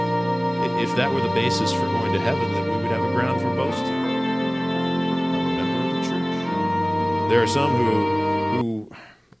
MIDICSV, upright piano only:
0, 0, Header, 1, 2, 480
1, 0, Start_track
1, 0, Tempo, 698487
1, 635, Time_signature, 4, 2, 24, 8
1, 3513, Tempo, 684151
1, 5969, End_track
2, 0, Start_track
2, 0, Title_t, "Upright piano"
2, 0, Program_c, 0, 0
2, 0, Control_c, 0, 64, 127
2, 0, Note_on_c, 0, 46, 61
2, 0, Note_on_c, 0, 53, 61
2, 0, Note_on_c, 0, 60, 53
2, 0, Note_on_c, 0, 62, 46
2, 0, Note_on_c, 0, 65, 58
2, 0, Note_on_c, 0, 70, 46
2, 48, Note_off_c, 0, 62, 0
2, 48, Note_on_c, 0, 62, 44
2, 108, Note_off_c, 0, 70, 0
2, 161, Note_off_c, 0, 60, 0
2, 161, Note_on_c, 0, 60, 47
2, 234, Note_off_c, 0, 62, 0
2, 278, Note_off_c, 0, 60, 0
2, 279, Note_on_c, 0, 62, 48
2, 401, Note_off_c, 0, 65, 0
2, 401, Note_on_c, 0, 65, 48
2, 470, Note_off_c, 0, 62, 0
2, 519, Note_on_c, 0, 62, 46
2, 590, Note_off_c, 0, 65, 0
2, 635, Note_on_c, 0, 43, 66
2, 637, Note_off_c, 0, 62, 0
2, 647, Control_c, 0, 64, 0
2, 653, Note_off_c, 0, 46, 0
2, 653, Note_off_c, 0, 53, 0
2, 754, Note_on_c, 0, 62, 47
2, 756, Control_c, 0, 64, 127
2, 877, Note_on_c, 0, 70, 56
2, 945, Note_off_c, 0, 62, 0
2, 998, Note_on_c, 0, 62, 49
2, 1066, Note_off_c, 0, 70, 0
2, 1106, Note_on_c, 0, 60, 49
2, 1186, Note_off_c, 0, 62, 0
2, 1227, Note_on_c, 0, 62, 50
2, 1228, Note_off_c, 0, 60, 0
2, 1339, Note_on_c, 0, 65, 54
2, 1421, Note_off_c, 0, 62, 0
2, 1468, Note_on_c, 0, 62, 45
2, 1537, Note_off_c, 0, 65, 0
2, 1563, Note_off_c, 0, 43, 0
2, 1584, Note_on_c, 0, 50, 60
2, 1662, Note_off_c, 0, 62, 0
2, 1708, Note_on_c, 0, 62, 49
2, 1779, Note_off_c, 0, 50, 0
2, 1820, Note_on_c, 0, 70, 53
2, 1901, Note_off_c, 0, 62, 0
2, 1946, Note_on_c, 0, 62, 47
2, 2017, Note_off_c, 0, 70, 0
2, 2063, Note_on_c, 0, 60, 46
2, 2140, Note_off_c, 0, 62, 0
2, 2184, Note_on_c, 0, 62, 45
2, 2187, Note_off_c, 0, 60, 0
2, 2303, Note_on_c, 0, 65, 48
2, 2380, Note_off_c, 0, 62, 0
2, 2421, Note_on_c, 0, 62, 47
2, 2499, Note_off_c, 0, 65, 0
2, 2534, Note_on_c, 0, 41, 59
2, 2545, Note_off_c, 0, 62, 0
2, 2562, Control_c, 0, 64, 0
2, 2655, Note_on_c, 0, 57, 48
2, 2657, Control_c, 0, 64, 127
2, 2773, Note_on_c, 0, 72, 55
2, 2854, Note_off_c, 0, 57, 0
2, 2904, Note_on_c, 0, 57, 48
2, 2973, Note_off_c, 0, 72, 0
2, 3025, Note_on_c, 0, 55, 51
2, 3100, Note_off_c, 0, 57, 0
2, 3144, Note_on_c, 0, 57, 53
2, 3148, Note_off_c, 0, 55, 0
2, 3261, Note_on_c, 0, 65, 53
2, 3341, Note_off_c, 0, 57, 0
2, 3384, Note_on_c, 0, 57, 45
2, 3459, Note_off_c, 0, 65, 0
2, 3477, Note_off_c, 0, 41, 0
2, 3511, Note_on_c, 0, 48, 62
2, 3581, Note_off_c, 0, 57, 0
2, 3633, Note_on_c, 0, 57, 48
2, 3706, Note_off_c, 0, 48, 0
2, 3752, Note_on_c, 0, 72, 53
2, 3826, Note_off_c, 0, 57, 0
2, 3871, Note_on_c, 0, 57, 52
2, 3945, Note_off_c, 0, 72, 0
2, 3994, Note_on_c, 0, 55, 45
2, 4064, Note_off_c, 0, 57, 0
2, 4103, Note_on_c, 0, 57, 50
2, 4113, Note_off_c, 0, 55, 0
2, 4232, Note_on_c, 0, 65, 46
2, 4299, Note_off_c, 0, 57, 0
2, 4351, Note_on_c, 0, 57, 50
2, 4424, Note_off_c, 0, 65, 0
2, 4467, Note_on_c, 0, 43, 60
2, 4471, Note_off_c, 0, 57, 0
2, 4485, Control_c, 0, 64, 0
2, 4578, Control_c, 0, 64, 127
2, 4583, Note_on_c, 0, 58, 50
2, 4711, Note_on_c, 0, 75, 54
2, 4778, Note_off_c, 0, 58, 0
2, 4835, Note_on_c, 0, 58, 52
2, 4902, Note_off_c, 0, 75, 0
2, 4956, Note_on_c, 0, 57, 47
2, 5024, Note_off_c, 0, 58, 0
2, 5073, Note_off_c, 0, 57, 0
2, 5075, Note_on_c, 0, 58, 56
2, 5198, Note_on_c, 0, 63, 61
2, 5265, Note_off_c, 0, 58, 0
2, 5320, Note_on_c, 0, 58, 48
2, 5387, Note_off_c, 0, 63, 0
2, 5401, Note_off_c, 0, 43, 0
2, 5437, Note_on_c, 0, 43, 74
2, 5508, Note_off_c, 0, 58, 0
2, 5547, Note_on_c, 0, 55, 53
2, 5673, Note_on_c, 0, 75, 53
2, 5742, Note_off_c, 0, 55, 0
2, 5790, Note_on_c, 0, 58, 55
2, 5865, Note_off_c, 0, 75, 0
2, 5910, Note_on_c, 0, 57, 55
2, 5969, Note_off_c, 0, 43, 0
2, 5969, Note_off_c, 0, 57, 0
2, 5969, Note_off_c, 0, 58, 0
2, 5969, End_track
0, 0, End_of_file